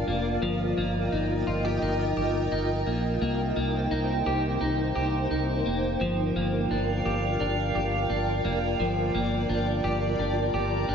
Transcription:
0.00 0.42 F3 medium
0.00 0.49 D4 medium
0.00 3.18 F4 medium
0.00 1.47 G4 medium
0.00 0.39 A#4 medium
0.00 0.39 D5 medium
0.00 0.40 F5 medium
0.07 0.38 F1 medium
0.07 0.77 A#3 medium
0.42 0.73 G1 loud
0.42 3.22 F3 medium
0.42 3.19 A#4 medium
0.42 3.19 D#5 medium
0.42 5.97 G5 medium
0.78 1.08 G1 medium
0.78 2.86 A#3 medium
1.12 1.43 G1 medium
1.12 1.82 D#4 medium
1.47 1.78 G1 medium
1.47 1.65 F4 medium
1.65 2.16 G4 medium
1.82 2.13 G1 medium
1.82 2.52 D#4 medium
2.17 2.48 G1 medium
2.17 4.26 G4 medium
2.52 2.83 G1 medium
2.52 3.91 D#4 medium
2.87 3.18 A#1 medium
2.87 3.21 A#3 medium
3.21 3.52 C2 medium
3.21 3.56 A#3 medium
3.21 5.98 D#4 medium
3.21 10.95 A#4 medium
3.21 5.98 C5 medium
3.56 3.87 C2 medium
3.56 5.65 A#3 medium
3.91 4.22 C2 medium
3.91 4.60 D#4 medium
4.26 4.57 C2 medium
4.26 4.95 G4 medium
4.61 4.92 C2 medium
4.61 5.30 D#4 medium
4.96 5.27 C2 medium
4.96 7.05 G4 medium
5.31 5.62 C2 medium
5.31 6.08 D#4 medium
5.66 5.97 F1 medium
5.66 6.36 A#3 soft
6.01 6.31 G1 loud
6.01 8.79 F3 medium
6.01 10.95 F4 medium
6.01 10.95 D5 medium
6.01 10.95 G5 medium
6.36 6.67 G1 medium
6.36 8.44 A#3 medium
6.36 9.02 F5 medium
6.71 7.01 G1 medium
6.71 7.39 D4 medium
7.06 7.36 G1 medium
7.06 7.75 G4 medium
7.40 7.71 G1 medium
7.40 8.09 D4 medium
7.75 8.06 G1 medium
7.75 9.84 G4 medium
8.10 8.41 G1 medium
8.10 9.48 D4 medium
8.45 8.76 F1 medium
8.45 9.14 A#3 medium
8.80 9.10 G1 medium
8.80 10.95 F3 medium
9.15 9.45 G1 medium
9.15 10.95 A#3 medium
9.49 9.80 G1 medium
9.49 10.18 D4 medium
9.84 10.15 G1 medium
9.84 10.54 G4 medium
10.18 10.50 G1 medium
10.18 10.88 D4 medium
10.18 10.95 A#5 medium
10.41 10.95 D6 medium
10.54 10.85 G1 medium
10.54 10.95 G4 medium
10.89 10.95 G1 medium
10.89 10.95 D4 medium

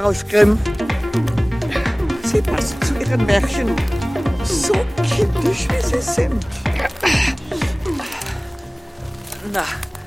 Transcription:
0.42 0.52 A#1 medium
0.42 0.46 A#3 loud
0.42 6.18 C#4 medium
0.42 kick loud
0.42 cross-stick soft
0.42 closed hi-hat medium
0.42 percussion blips medium
0.56 0.63 C#2 loud
0.56 snare soft
0.66 0.76 G#1 medium
0.66 0.70 F4 medium
0.66 snare medium
0.66 closed hi-hat medium
0.80 0.83 A#3 loud
0.80 closed hi-hat soft
0.80 high tom soft
0.80 percussion blips medium
0.90 finger snap medium
0.90 kick loud
0.90 cross-stick medium
0.90 snare loud
0.90 closed hi-hat medium
1.04 1.07 F4 loud
1.14 1.69 A#2 loud
1.14 1.18 A#3 loud
1.14 closed hi-hat medium
1.14 high tom medium
1.27 6.18 A#4 medium
1.27 cross-stick soft
1.36 1.42 F4 medium
1.36 6.18 G#5 medium
1.36 kick loud
1.36 closed hi-hat medium
1.52 1.55 A#3 loud
1.52 snare soft
1.62 snare medium
1.62 closed hi-hat medium
1.62 high tom soft
1.62 percussion blips medium
1.76 1.83 A#1 medium
1.76 1.79 F4 loud
1.76 cross-stick medium
1.86 1.90 A#3 loud
1.86 finger snap medium
1.86 kick loud
1.86 snare loud
1.86 closed hi-hat medium
1.99 2.07 A#1 medium
1.99 snare soft
1.99 high tom medium
2.10 2.14 F4 loud
2.10 cross-stick soft
2.10 closed hi-hat medium
2.10 percussion blips medium
2.24 2.27 A#3 loud
2.34 2.44 A#1 loud
2.34 kick loud
2.34 open hi-hat medium
2.34 percussion blips medium
2.48 2.55 C#2 loud
2.48 2.51 F4 loud
2.48 high tom soft
2.48 percussion blips medium
2.58 2.68 G#1 medium
2.58 2.62 A#3 loud
2.58 cross-stick medium
2.58 closed hi-hat medium
2.72 snare soft
2.72 closed hi-hat soft
2.82 2.86 F4 loud
2.82 finger snap medium
2.82 kick loud
2.82 snare loud
2.82 closed hi-hat medium
2.82 high tom medium
2.96 2.99 A#3 loud
2.96 cross-stick soft
3.06 3.24 A#2 loud
3.06 closed hi-hat medium
3.19 3.23 F4 loud
3.19 snare soft
3.30 3.85 A#1 loud
3.30 3.34 A#3 loud
3.30 kick loud
3.30 closed hi-hat medium
3.30 high tom soft
3.30 percussion blips medium
3.43 cross-stick medium
3.43 percussion blips medium
3.54 3.58 F4 loud
3.54 snare soft
3.54 closed hi-hat medium
3.67 3.71 A#3 loud
3.67 snare soft
3.67 high tom medium
3.78 finger snap medium
3.78 kick loud
3.78 cross-stick soft
3.78 snare loud
3.78 closed hi-hat medium
3.92 3.95 F4 loud
4.02 4.06 A#3 loud
4.02 closed hi-hat medium
4.15 snare medium
4.15 high tom soft
4.15 percussion blips medium
4.26 4.36 A#1 medium
4.26 4.30 F4 loud
4.26 kick loud
4.26 cross-stick medium
4.26 closed hi-hat medium
4.26 percussion blips medium
4.39 4.47 C#2 loud
4.39 4.43 A#3 loud
4.39 snare soft
4.50 4.60 G#1 medium
4.50 snare medium
4.50 closed hi-hat medium
4.50 high tom medium
4.63 4.67 F4 loud
4.63 cross-stick soft
4.63 closed hi-hat soft
4.74 4.78 A#3 loud
4.74 finger snap medium
4.74 kick loud
4.74 snare loud
4.74 closed hi-hat medium
4.98 5.53 A#2 loud
4.98 5.02 F4 loud
4.98 closed hi-hat medium
4.98 closed hi-hat loud
4.98 high tom soft
4.98 percussion blips medium
5.11 5.15 A#3 loud
5.11 cross-stick medium
5.22 kick loud
5.22 closed hi-hat medium
5.35 5.39 F4 loud
5.35 snare soft
5.35 high tom medium
5.46 5.50 A#3 loud
5.46 cross-stick soft
5.46 snare medium
5.46 closed hi-hat medium
5.59 5.67 A#1 loud
5.70 5.74 F4 loud
5.70 finger snap medium
5.70 kick loud
5.70 snare loud
5.70 closed hi-hat medium
5.83 5.91 A#1 medium
5.83 5.87 A#3 loud
5.83 snare soft
5.83 high tom soft
5.83 percussion blips medium
5.94 cross-stick medium
5.94 closed hi-hat medium
5.94 percussion blips medium
6.08 6.11 F4 loud
6.18 kick loud
6.18 high tom medium
6.18 percussion blips medium
6.32 cross-stick soft
6.42 closed hi-hat loud
6.56 closed hi-hat soft
6.66 finger snap medium
6.66 kick loud
6.66 high tom soft
6.66 percussion blips medium
6.79 cross-stick medium
6.90 closed hi-hat medium
7.03 high tom medium
7.14 kick loud
7.14 cross-stick soft
7.28 percussion blips medium
7.38 closed hi-hat medium
7.52 high tom soft
7.52 percussion blips medium
7.62 finger snap medium
7.62 kick loud
7.62 cross-stick medium
7.86 closed hi-hat medium
7.86 high tom medium
7.99 cross-stick soft

